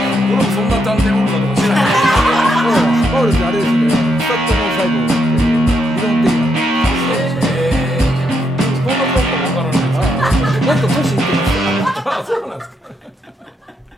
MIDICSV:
0, 0, Header, 1, 4, 480
1, 0, Start_track
1, 0, Tempo, 581959
1, 1788, Time_signature, 4, 2, 24, 8
1, 9875, End_track
2, 0, Start_track
2, 0, Title_t, "Distorted electric guitar"
2, 0, Program_c, 0, 30
2, 0, Note_on_c, 0, 60, 114
2, 83, Note_off_c, 0, 60, 0
2, 101, Note_on_c, 0, 48, 76
2, 104, Note_on_c, 0, 55, 93
2, 317, Note_off_c, 0, 48, 0
2, 319, Note_off_c, 0, 55, 0
2, 330, Note_on_c, 0, 55, 88
2, 331, Note_on_c, 0, 48, 76
2, 552, Note_off_c, 0, 55, 0
2, 553, Note_off_c, 0, 48, 0
2, 574, Note_on_c, 0, 48, 87
2, 580, Note_on_c, 0, 55, 86
2, 795, Note_off_c, 0, 48, 0
2, 798, Note_off_c, 0, 55, 0
2, 807, Note_on_c, 0, 48, 80
2, 811, Note_on_c, 0, 55, 89
2, 1032, Note_off_c, 0, 48, 0
2, 1034, Note_off_c, 0, 55, 0
2, 1042, Note_on_c, 0, 48, 78
2, 1046, Note_on_c, 0, 55, 86
2, 1270, Note_off_c, 0, 48, 0
2, 1272, Note_off_c, 0, 55, 0
2, 1290, Note_on_c, 0, 48, 85
2, 1293, Note_on_c, 0, 55, 87
2, 1515, Note_off_c, 0, 48, 0
2, 1516, Note_off_c, 0, 55, 0
2, 1524, Note_on_c, 0, 48, 95
2, 1534, Note_on_c, 0, 55, 99
2, 1536, Note_on_c, 0, 60, 100
2, 1762, Note_off_c, 0, 48, 0
2, 1767, Note_off_c, 0, 55, 0
2, 1768, Note_off_c, 0, 60, 0
2, 1771, Note_on_c, 0, 51, 95
2, 1778, Note_on_c, 0, 58, 105
2, 1787, Note_on_c, 0, 63, 99
2, 2006, Note_off_c, 0, 51, 0
2, 2010, Note_off_c, 0, 58, 0
2, 2014, Note_off_c, 0, 63, 0
2, 2025, Note_on_c, 0, 51, 76
2, 2032, Note_on_c, 0, 58, 86
2, 2244, Note_off_c, 0, 51, 0
2, 2248, Note_off_c, 0, 58, 0
2, 2267, Note_on_c, 0, 51, 78
2, 2276, Note_on_c, 0, 58, 83
2, 2486, Note_off_c, 0, 51, 0
2, 2490, Note_off_c, 0, 58, 0
2, 2502, Note_on_c, 0, 51, 80
2, 2508, Note_on_c, 0, 58, 84
2, 2724, Note_off_c, 0, 51, 0
2, 2727, Note_off_c, 0, 58, 0
2, 2748, Note_on_c, 0, 51, 74
2, 2753, Note_on_c, 0, 58, 96
2, 2967, Note_off_c, 0, 51, 0
2, 2970, Note_off_c, 0, 58, 0
2, 2995, Note_on_c, 0, 58, 77
2, 2997, Note_on_c, 0, 51, 74
2, 3206, Note_off_c, 0, 51, 0
2, 3209, Note_off_c, 0, 58, 0
2, 3216, Note_on_c, 0, 51, 81
2, 3219, Note_on_c, 0, 58, 95
2, 3442, Note_off_c, 0, 51, 0
2, 3443, Note_off_c, 0, 58, 0
2, 3462, Note_on_c, 0, 51, 101
2, 3467, Note_on_c, 0, 63, 107
2, 3468, Note_on_c, 0, 58, 94
2, 3695, Note_off_c, 0, 51, 0
2, 3698, Note_off_c, 0, 58, 0
2, 3698, Note_off_c, 0, 63, 0
2, 3708, Note_on_c, 0, 51, 103
2, 3718, Note_on_c, 0, 58, 92
2, 3718, Note_on_c, 0, 63, 112
2, 3939, Note_off_c, 0, 51, 0
2, 3944, Note_off_c, 0, 58, 0
2, 3944, Note_off_c, 0, 63, 0
2, 3959, Note_on_c, 0, 51, 78
2, 3962, Note_on_c, 0, 58, 92
2, 4175, Note_off_c, 0, 51, 0
2, 4176, Note_off_c, 0, 58, 0
2, 4202, Note_on_c, 0, 51, 83
2, 4203, Note_on_c, 0, 58, 88
2, 4416, Note_off_c, 0, 51, 0
2, 4417, Note_off_c, 0, 58, 0
2, 4443, Note_on_c, 0, 51, 84
2, 4448, Note_on_c, 0, 58, 90
2, 4657, Note_off_c, 0, 51, 0
2, 4659, Note_off_c, 0, 58, 0
2, 4684, Note_on_c, 0, 51, 88
2, 4689, Note_on_c, 0, 58, 86
2, 4898, Note_off_c, 0, 51, 0
2, 4900, Note_off_c, 0, 58, 0
2, 4932, Note_on_c, 0, 51, 75
2, 4932, Note_on_c, 0, 58, 90
2, 5142, Note_off_c, 0, 51, 0
2, 5142, Note_off_c, 0, 58, 0
2, 5168, Note_on_c, 0, 58, 94
2, 5169, Note_on_c, 0, 51, 85
2, 5380, Note_off_c, 0, 51, 0
2, 5380, Note_off_c, 0, 58, 0
2, 5398, Note_on_c, 0, 51, 105
2, 5410, Note_on_c, 0, 58, 111
2, 5411, Note_on_c, 0, 63, 109
2, 5625, Note_off_c, 0, 51, 0
2, 5630, Note_off_c, 0, 58, 0
2, 5631, Note_off_c, 0, 63, 0
2, 5638, Note_on_c, 0, 41, 101
2, 5645, Note_on_c, 0, 48, 94
2, 5647, Note_on_c, 0, 53, 111
2, 5864, Note_off_c, 0, 41, 0
2, 5868, Note_off_c, 0, 48, 0
2, 5869, Note_off_c, 0, 53, 0
2, 5877, Note_on_c, 0, 41, 74
2, 5879, Note_on_c, 0, 48, 85
2, 6094, Note_off_c, 0, 41, 0
2, 6095, Note_off_c, 0, 48, 0
2, 6128, Note_on_c, 0, 41, 82
2, 6132, Note_on_c, 0, 48, 91
2, 6339, Note_off_c, 0, 41, 0
2, 6341, Note_off_c, 0, 48, 0
2, 6367, Note_on_c, 0, 41, 85
2, 6367, Note_on_c, 0, 48, 95
2, 6579, Note_off_c, 0, 41, 0
2, 6579, Note_off_c, 0, 48, 0
2, 6594, Note_on_c, 0, 41, 80
2, 6598, Note_on_c, 0, 48, 98
2, 6812, Note_off_c, 0, 41, 0
2, 6814, Note_off_c, 0, 48, 0
2, 6839, Note_on_c, 0, 41, 78
2, 6843, Note_on_c, 0, 48, 83
2, 7054, Note_off_c, 0, 41, 0
2, 7056, Note_off_c, 0, 48, 0
2, 7084, Note_on_c, 0, 41, 87
2, 7084, Note_on_c, 0, 48, 85
2, 7296, Note_off_c, 0, 41, 0
2, 7296, Note_off_c, 0, 48, 0
2, 7324, Note_on_c, 0, 41, 90
2, 7331, Note_on_c, 0, 53, 114
2, 7333, Note_on_c, 0, 48, 104
2, 7545, Note_off_c, 0, 41, 0
2, 7548, Note_off_c, 0, 53, 0
2, 7549, Note_off_c, 0, 48, 0
2, 7563, Note_on_c, 0, 41, 101
2, 7573, Note_on_c, 0, 48, 98
2, 7581, Note_on_c, 0, 53, 108
2, 7784, Note_off_c, 0, 41, 0
2, 7785, Note_off_c, 0, 48, 0
2, 7793, Note_off_c, 0, 53, 0
2, 7793, Note_on_c, 0, 41, 82
2, 7795, Note_on_c, 0, 48, 88
2, 8008, Note_off_c, 0, 41, 0
2, 8010, Note_off_c, 0, 48, 0
2, 8021, Note_on_c, 0, 41, 86
2, 8030, Note_on_c, 0, 48, 93
2, 8242, Note_off_c, 0, 41, 0
2, 8247, Note_off_c, 0, 48, 0
2, 8268, Note_on_c, 0, 41, 77
2, 8271, Note_on_c, 0, 48, 87
2, 8485, Note_off_c, 0, 41, 0
2, 8486, Note_off_c, 0, 48, 0
2, 8513, Note_on_c, 0, 41, 79
2, 8522, Note_on_c, 0, 48, 90
2, 8727, Note_off_c, 0, 41, 0
2, 8731, Note_off_c, 0, 48, 0
2, 8752, Note_on_c, 0, 41, 78
2, 8759, Note_on_c, 0, 48, 83
2, 8965, Note_off_c, 0, 41, 0
2, 8969, Note_off_c, 0, 48, 0
2, 8983, Note_on_c, 0, 41, 80
2, 8989, Note_on_c, 0, 48, 97
2, 9200, Note_off_c, 0, 41, 0
2, 9203, Note_off_c, 0, 48, 0
2, 9233, Note_on_c, 0, 41, 96
2, 9238, Note_on_c, 0, 48, 111
2, 9248, Note_on_c, 0, 53, 99
2, 9454, Note_off_c, 0, 41, 0
2, 9456, Note_off_c, 0, 48, 0
2, 9461, Note_off_c, 0, 53, 0
2, 9464, Note_on_c, 0, 43, 97
2, 9474, Note_on_c, 0, 55, 109
2, 9696, Note_off_c, 0, 43, 0
2, 9700, Note_off_c, 0, 55, 0
2, 9875, End_track
3, 0, Start_track
3, 0, Title_t, "Muted distorted electric guitar strokes"
3, 9709, Note_on_c, 9, 29, 61
3, 9792, Note_off_c, 9, 29, 0
3, 9875, End_track
4, 0, Start_track
4, 0, Title_t, "Drums"
4, 97, Note_on_c, 9, 82, 76
4, 179, Note_off_c, 9, 82, 0
4, 216, Note_on_c, 9, 82, 28
4, 298, Note_off_c, 9, 82, 0
4, 328, Note_on_c, 9, 49, 67
4, 329, Note_on_c, 9, 82, 91
4, 338, Note_on_c, 9, 38, 115
4, 411, Note_off_c, 9, 49, 0
4, 412, Note_off_c, 9, 82, 0
4, 421, Note_off_c, 9, 38, 0
4, 454, Note_on_c, 9, 82, 29
4, 537, Note_off_c, 9, 82, 0
4, 572, Note_on_c, 9, 36, 82
4, 578, Note_on_c, 9, 82, 74
4, 654, Note_off_c, 9, 36, 0
4, 660, Note_off_c, 9, 82, 0
4, 812, Note_on_c, 9, 36, 124
4, 813, Note_on_c, 9, 49, 63
4, 815, Note_on_c, 9, 82, 91
4, 894, Note_off_c, 9, 36, 0
4, 896, Note_off_c, 9, 49, 0
4, 898, Note_off_c, 9, 82, 0
4, 938, Note_on_c, 9, 82, 27
4, 1020, Note_off_c, 9, 82, 0
4, 1051, Note_on_c, 9, 82, 72
4, 1133, Note_off_c, 9, 82, 0
4, 1173, Note_on_c, 9, 82, 24
4, 1256, Note_off_c, 9, 82, 0
4, 1289, Note_on_c, 9, 49, 66
4, 1289, Note_on_c, 9, 82, 92
4, 1299, Note_on_c, 9, 38, 113
4, 1371, Note_off_c, 9, 49, 0
4, 1371, Note_off_c, 9, 82, 0
4, 1381, Note_off_c, 9, 38, 0
4, 1416, Note_on_c, 9, 82, 27
4, 1499, Note_off_c, 9, 82, 0
4, 1530, Note_on_c, 9, 82, 73
4, 1549, Note_on_c, 9, 38, 69
4, 1612, Note_off_c, 9, 82, 0
4, 1631, Note_off_c, 9, 38, 0
4, 1647, Note_on_c, 9, 82, 26
4, 1676, Note_on_c, 9, 38, 97
4, 1730, Note_off_c, 9, 82, 0
4, 1759, Note_off_c, 9, 38, 0
4, 1772, Note_on_c, 9, 82, 89
4, 1780, Note_on_c, 9, 36, 104
4, 1781, Note_on_c, 9, 49, 61
4, 1781, Note_on_c, 9, 55, 80
4, 1855, Note_off_c, 9, 82, 0
4, 1863, Note_off_c, 9, 36, 0
4, 1864, Note_off_c, 9, 49, 0
4, 1864, Note_off_c, 9, 55, 0
4, 1898, Note_on_c, 9, 82, 27
4, 1981, Note_off_c, 9, 82, 0
4, 2015, Note_on_c, 9, 82, 73
4, 2098, Note_off_c, 9, 82, 0
4, 2260, Note_on_c, 9, 82, 85
4, 2270, Note_on_c, 9, 49, 61
4, 2280, Note_on_c, 9, 38, 112
4, 2343, Note_off_c, 9, 82, 0
4, 2352, Note_off_c, 9, 49, 0
4, 2362, Note_off_c, 9, 38, 0
4, 2375, Note_on_c, 9, 82, 28
4, 2457, Note_off_c, 9, 82, 0
4, 2489, Note_on_c, 9, 82, 78
4, 2504, Note_on_c, 9, 36, 87
4, 2572, Note_off_c, 9, 82, 0
4, 2586, Note_off_c, 9, 36, 0
4, 2613, Note_on_c, 9, 82, 27
4, 2696, Note_off_c, 9, 82, 0
4, 2731, Note_on_c, 9, 82, 89
4, 2746, Note_on_c, 9, 36, 119
4, 2747, Note_on_c, 9, 49, 61
4, 2813, Note_off_c, 9, 82, 0
4, 2828, Note_off_c, 9, 36, 0
4, 2829, Note_off_c, 9, 49, 0
4, 2852, Note_on_c, 9, 82, 25
4, 2934, Note_off_c, 9, 82, 0
4, 2966, Note_on_c, 9, 82, 71
4, 3048, Note_off_c, 9, 82, 0
4, 3209, Note_on_c, 9, 82, 97
4, 3233, Note_on_c, 9, 49, 68
4, 3243, Note_on_c, 9, 38, 111
4, 3292, Note_off_c, 9, 82, 0
4, 3315, Note_off_c, 9, 49, 0
4, 3325, Note_off_c, 9, 38, 0
4, 3329, Note_on_c, 9, 82, 27
4, 3411, Note_off_c, 9, 82, 0
4, 3453, Note_on_c, 9, 82, 74
4, 3535, Note_off_c, 9, 82, 0
4, 3686, Note_on_c, 9, 82, 101
4, 3715, Note_on_c, 9, 36, 116
4, 3717, Note_on_c, 9, 49, 62
4, 3769, Note_off_c, 9, 82, 0
4, 3798, Note_off_c, 9, 36, 0
4, 3800, Note_off_c, 9, 49, 0
4, 3817, Note_on_c, 9, 82, 29
4, 3899, Note_off_c, 9, 82, 0
4, 3945, Note_on_c, 9, 82, 80
4, 4028, Note_off_c, 9, 82, 0
4, 4192, Note_on_c, 9, 82, 100
4, 4196, Note_on_c, 9, 49, 65
4, 4205, Note_on_c, 9, 38, 121
4, 4275, Note_off_c, 9, 82, 0
4, 4278, Note_off_c, 9, 49, 0
4, 4288, Note_off_c, 9, 38, 0
4, 4311, Note_on_c, 9, 82, 29
4, 4394, Note_off_c, 9, 82, 0
4, 4433, Note_on_c, 9, 82, 81
4, 4439, Note_on_c, 9, 36, 92
4, 4516, Note_off_c, 9, 82, 0
4, 4521, Note_off_c, 9, 36, 0
4, 4567, Note_on_c, 9, 82, 26
4, 4649, Note_off_c, 9, 82, 0
4, 4678, Note_on_c, 9, 49, 67
4, 4678, Note_on_c, 9, 82, 90
4, 4679, Note_on_c, 9, 36, 117
4, 4761, Note_off_c, 9, 36, 0
4, 4761, Note_off_c, 9, 49, 0
4, 4761, Note_off_c, 9, 82, 0
4, 4810, Note_on_c, 9, 82, 28
4, 4893, Note_off_c, 9, 82, 0
4, 4928, Note_on_c, 9, 82, 69
4, 5011, Note_off_c, 9, 82, 0
4, 5158, Note_on_c, 9, 49, 70
4, 5168, Note_on_c, 9, 38, 123
4, 5175, Note_on_c, 9, 82, 89
4, 5240, Note_off_c, 9, 49, 0
4, 5250, Note_off_c, 9, 38, 0
4, 5257, Note_off_c, 9, 82, 0
4, 5297, Note_on_c, 9, 82, 25
4, 5379, Note_off_c, 9, 82, 0
4, 5415, Note_on_c, 9, 82, 73
4, 5498, Note_off_c, 9, 82, 0
4, 5640, Note_on_c, 9, 36, 119
4, 5640, Note_on_c, 9, 49, 64
4, 5647, Note_on_c, 9, 82, 93
4, 5722, Note_off_c, 9, 49, 0
4, 5723, Note_off_c, 9, 36, 0
4, 5729, Note_off_c, 9, 82, 0
4, 5770, Note_on_c, 9, 82, 27
4, 5853, Note_off_c, 9, 82, 0
4, 5882, Note_on_c, 9, 82, 80
4, 5964, Note_off_c, 9, 82, 0
4, 6115, Note_on_c, 9, 49, 65
4, 6115, Note_on_c, 9, 82, 96
4, 6125, Note_on_c, 9, 38, 112
4, 6197, Note_off_c, 9, 49, 0
4, 6198, Note_off_c, 9, 82, 0
4, 6207, Note_off_c, 9, 38, 0
4, 6250, Note_on_c, 9, 82, 26
4, 6333, Note_off_c, 9, 82, 0
4, 6360, Note_on_c, 9, 82, 80
4, 6362, Note_on_c, 9, 36, 84
4, 6443, Note_off_c, 9, 82, 0
4, 6444, Note_off_c, 9, 36, 0
4, 6486, Note_on_c, 9, 82, 28
4, 6569, Note_off_c, 9, 82, 0
4, 6593, Note_on_c, 9, 82, 91
4, 6598, Note_on_c, 9, 49, 65
4, 6600, Note_on_c, 9, 36, 119
4, 6675, Note_off_c, 9, 82, 0
4, 6681, Note_off_c, 9, 49, 0
4, 6683, Note_off_c, 9, 36, 0
4, 6727, Note_on_c, 9, 82, 29
4, 6809, Note_off_c, 9, 82, 0
4, 6855, Note_on_c, 9, 82, 76
4, 6937, Note_off_c, 9, 82, 0
4, 7076, Note_on_c, 9, 49, 65
4, 7086, Note_on_c, 9, 38, 120
4, 7097, Note_on_c, 9, 82, 98
4, 7159, Note_off_c, 9, 49, 0
4, 7169, Note_off_c, 9, 38, 0
4, 7179, Note_off_c, 9, 82, 0
4, 7210, Note_on_c, 9, 82, 30
4, 7293, Note_off_c, 9, 82, 0
4, 7339, Note_on_c, 9, 82, 83
4, 7421, Note_off_c, 9, 82, 0
4, 7555, Note_on_c, 9, 36, 108
4, 7556, Note_on_c, 9, 49, 60
4, 7560, Note_on_c, 9, 82, 106
4, 7638, Note_off_c, 9, 36, 0
4, 7639, Note_off_c, 9, 49, 0
4, 7642, Note_off_c, 9, 82, 0
4, 7677, Note_on_c, 9, 82, 33
4, 7760, Note_off_c, 9, 82, 0
4, 7797, Note_on_c, 9, 82, 85
4, 7879, Note_off_c, 9, 82, 0
4, 7916, Note_on_c, 9, 82, 32
4, 7998, Note_off_c, 9, 82, 0
4, 8021, Note_on_c, 9, 82, 105
4, 8031, Note_on_c, 9, 49, 62
4, 8041, Note_on_c, 9, 38, 114
4, 8104, Note_off_c, 9, 82, 0
4, 8114, Note_off_c, 9, 49, 0
4, 8124, Note_off_c, 9, 38, 0
4, 8263, Note_on_c, 9, 82, 83
4, 8269, Note_on_c, 9, 36, 88
4, 8345, Note_off_c, 9, 82, 0
4, 8352, Note_off_c, 9, 36, 0
4, 8382, Note_on_c, 9, 82, 29
4, 8465, Note_off_c, 9, 82, 0
4, 8497, Note_on_c, 9, 82, 100
4, 8507, Note_on_c, 9, 36, 123
4, 8512, Note_on_c, 9, 38, 70
4, 8579, Note_off_c, 9, 82, 0
4, 8589, Note_off_c, 9, 36, 0
4, 8595, Note_off_c, 9, 38, 0
4, 8629, Note_on_c, 9, 82, 28
4, 8640, Note_on_c, 9, 38, 60
4, 8712, Note_off_c, 9, 82, 0
4, 8722, Note_off_c, 9, 38, 0
4, 8753, Note_on_c, 9, 38, 78
4, 8836, Note_off_c, 9, 38, 0
4, 8867, Note_on_c, 9, 38, 75
4, 8949, Note_off_c, 9, 38, 0
4, 8976, Note_on_c, 9, 82, 99
4, 8987, Note_on_c, 9, 38, 91
4, 9059, Note_off_c, 9, 82, 0
4, 9070, Note_off_c, 9, 38, 0
4, 9109, Note_on_c, 9, 38, 91
4, 9192, Note_off_c, 9, 38, 0
4, 9217, Note_on_c, 9, 82, 77
4, 9220, Note_on_c, 9, 38, 110
4, 9299, Note_off_c, 9, 82, 0
4, 9302, Note_off_c, 9, 38, 0
4, 9340, Note_on_c, 9, 82, 29
4, 9343, Note_on_c, 9, 38, 101
4, 9423, Note_off_c, 9, 82, 0
4, 9425, Note_off_c, 9, 38, 0
4, 9453, Note_on_c, 9, 49, 61
4, 9453, Note_on_c, 9, 57, 113
4, 9460, Note_on_c, 9, 36, 102
4, 9536, Note_off_c, 9, 49, 0
4, 9536, Note_off_c, 9, 57, 0
4, 9543, Note_off_c, 9, 36, 0
4, 9875, End_track
0, 0, End_of_file